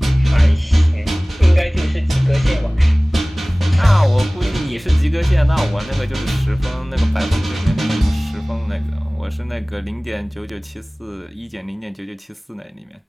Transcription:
0.01 C2, snare, hi-hat pedal
0.25 snare
0.36 D2, snare
0.58 muted upright bass stroke
0.71 D#2, brush sweep, snare
1.06 F2, snare, hi-hat pedal
1.28 muted upright bass stroke, snare
1.40 D#2, snare
1.63 muted upright bass stroke
1.74 D2, brush sweep, snare
2.09 C2, snare, hi-hat pedal
2.33 snare
2.43 A1, snare
2.78 D2, brush sweep, snare
3.13 E2, snare, hi-hat pedal
3.37 snare
3.48 F2
3.61 snare
3.72 floor tom
3.84 G2, brush sweep, kick, snare, crash
4.17 F2, snare, hi-hat pedal
4.40 muted upright bass stroke, kick, snare
4.53 A#1, snare
4.88 D2, brush sweep, snare
5.22 C2, snare
5.57 A1, snare, hi-hat pedal
5.79 muted upright bass stroke, snare
5.91 G1, brush sweep, snare
6.14 snare
6.25 C2, snare, hi-hat pedal
6.60 A#1, snare
6.95 D2, brush sweep, snare
7.19 snare
7.30 F2, snare, hi-hat pedal
7.43 snare
7.54 snare
7.66 A2, high tom
7.78 snare
7.89 snare
8.01 D2, kick, crash

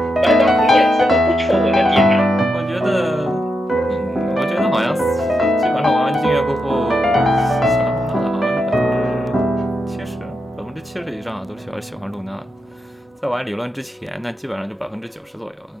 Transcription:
Already playing: E2 B4
0.16 D#5
0.27 A3 B3 D#4 E5
0.48 F#5
0.58 A5
0.69 A3 B3 D#4 G5
0.99 F#5
1.10 E2 E5
1.52 G3 B3 E4
1.73 G5
1.85 F#5
1.96 G2 G3 B3 E4 E5
2.19 D5
2.39 B2 D5
2.81 F#3 B3 F#4 D#5
3.26 F#3 B3 F#4
3.70 E2 B4
3.77 C5
3.82 B4
4.16 G3 B3 E4
4.27 C5
4.36 D5
4.58 G3 B3 E4 E5
4.88 C5
4.99 E2 B4
5.08 C5
5.19 E5
5.30 D#5
5.40 A3 B3 D#4 E5
5.63 F#5
5.84 A3 B3 D#4 G5
6.15 F#5
6.24 D2 B4
6.69 G#3 B3 E4
6.90 D5
7.04 F5
7.14 C2 A3 E4 F#5
7.26 G5
7.38 F#5
7.50 D5
7.62 B1 E5
8.14 G3 B3 E4
8.42 D5
8.57 E5
8.72 B1 A3 B3 F#4 D#5
9.33 E2 B2 G3 B3 E4 G4 E5

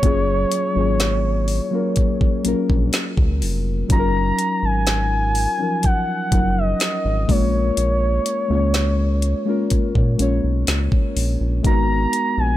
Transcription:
Already playing: C#5, downlifter
0.01 F#1 F#3 A#3 C#4 F4, kick, closed hi-hat
0.06 G#4
0.52 closed hi-hat
0.74 G#1 F#3 A#3 C#4 F4
0.78 G#4
1.00 snare, closed hi-hat
1.48 open hi-hat
1.71 F#3 A#3 C#4 F4
1.75 A#4
1.96 kick, closed hi-hat
2.21 kick
2.43 A#1 F#3 A#3 C#4 F4, closed hi-hat
2.48 A#4
2.70 A#1, kick
2.93 snare, closed hi-hat
3.17 C#2, kick
3.42 F1, open hi-hat
3.88 F#1 F#3 C#4 D#4 F4 A#5, kick, closed hi-hat
3.93 G#4
3.99 A#4
4.39 closed hi-hat
4.63 G#1 G#5
4.87 snare, closed hi-hat
5.35 open hi-hat
5.58 F3 F#3 C#4 D#4
5.62 A#4
5.83 F#5, kick, closed hi-hat
6.30 F#1 F#3 C#4 D#4 F4, kick, closed hi-hat
6.35 A#4
6.58 D#5
6.80 snare, closed hi-hat
7.05 G#1
7.27 A#1 G#3 A#3 C#4 F4 C#5, kick, open hi-hat
7.32 A#4
7.77 A#1, closed hi-hat
8.26 closed hi-hat
8.48 C#2 G#3 A#3 C#4 F4
8.53 C#5
8.74 snare, closed hi-hat
9.22 closed hi-hat
9.45 G#3 A#3 C#4 F4
9.50 A#4
9.70 kick, closed hi-hat
9.95 A#2, kick
10.18 A#1 G#3 A#3 C#4 F4, closed hi-hat
10.22 C#5
10.44 B1
10.67 C#2, snare, closed hi-hat
10.92 kick
11.16 A#1, open hi-hat
11.41 A#1
11.63 G#1 G#3 B3 D#4 F#4 A#5, kick, closed hi-hat
11.67 A#4
12.13 closed hi-hat
12.38 A#1 G#5

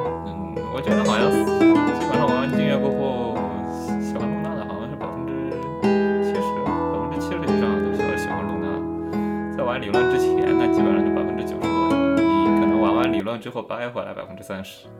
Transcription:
0.05 E2
0.56 B4
0.87 G#3 D5
1.05 B4
1.21 G4
1.33 E4
1.47 G4
1.61 E4
1.69 E2
1.75 D4
1.87 B3
2.00 D4
2.14 B3
2.28 B3
2.53 G#3
3.35 E2 G#3
3.88 G#3
4.20 G#3
5.01 E2
5.51 B4
5.82 G#3 G4
6.35 B4
6.66 E2 D4
7.16 D4
7.47 G#3 G4
7.99 G#4
8.30 E2
9.13 G#3
9.94 E2 F#4
10.47 E4
10.77 G#3
11.62 E2 E4
11.90 C#4
12.17 E4
12.45 G#3 B3

